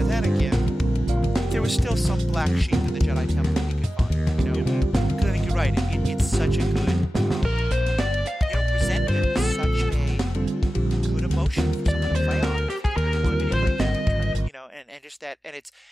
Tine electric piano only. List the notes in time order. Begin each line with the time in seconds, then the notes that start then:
Already playing: D3 C4 F4 A#4
0.00 G3
0.23 D3 G3 C4 F4 C5
0.51 D3 G3 C4 F4 A#4
1.09 F4 A#4 D5 F5
1.37 G4 A#4 D5 G5
1.50 D3 G3 C4 F4 G4
1.89 D3 G3 C4 F4 C5
2.71 D3 G3 C4 F4 A#4
3.85 D#5
4.38 D3 G3 C4 F4 G4
4.66 D3 G3 C4 F4 G4 D5
4.93 D3 G3 C4 F4 A#4 F5
5.25 D#5
5.51 F5
5.92 D3 G3 C4 F4 A#4
6.33 D3 G3 C4 F4 G4
7.15 D3 G3 C4 F4 G4
8.80 D3 G3 C4 F4 A#4
9.09 D3 G3 C4 F4 C5
9.35 D3 G3 C4 F4 A4
10.35 D3 G3 C4 F4 A4
10.74 D3 G3 C4 F4 G4
11.56 D3 G3 C4 F4 A#4
13.23 D3 G3 C4 F4 A#4
13.50 D3 G3 C4 F4 C5
13.79 D3 G3 C4 F4 A#4